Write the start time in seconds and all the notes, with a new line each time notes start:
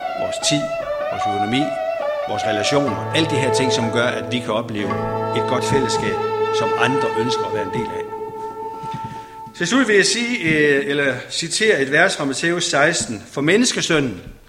Already playing: D5 E5
0.01 E5 F#5
0.08 F#5
0.15 F#5
0.22 F#5
0.41 E5, low woodblock
0.80 D5 F#6 A6
0.86 D6 E6
0.93 A5 B5
0.98 F#5
1.21 high woodblock
1.61 E5
1.99 D5, low woodblock
2.12 A5
2.20 F#5
2.43 E5
2.64 D5
2.86 A2 A4, high woodblock
2.97 B4
3.05 A4
3.11 E3 B4
3.22 A4
3.33 A3 B4
3.42 A4
3.55 B3 B4
3.64 A4
3.73 B4
3.82 E4 A4, low woodblock
4.78 A2 B4
4.83 E3
4.87 A3 A4, high woodblock
4.92 A4
5.02 A4
5.12 A4
5.23 A4
5.35 A4
5.44 A4
5.55 A4
5.66 A4
5.76 A4
5.87 A4
5.99 A4
6.09 A4
6.19 A4
6.29 A4
6.40 A4
6.51 A4
6.60 A4
6.80 A4
6.91 A4
7.02 A4
7.12 A4
7.23 A4
7.34 A4
7.45 A4
7.54 A4
7.66 A4
7.76 A4
7.87 A4
7.97 A4
8.08 A4
8.18 A4
8.28 A4
8.39 A4
8.50 A4
8.62 A4
8.74 A4
8.84 A4
8.94 A4
9.05 A4
9.15 A4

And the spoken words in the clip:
vores tid, vores økonomi, vores relationer. Alle de her ting, som gør, at vi kan opleve et godt fællesskab, som andre ønsker at være en del af. Til slut vil jeg sige, øh, eller citere et vers fra Matthæus 16. For menneskesønnen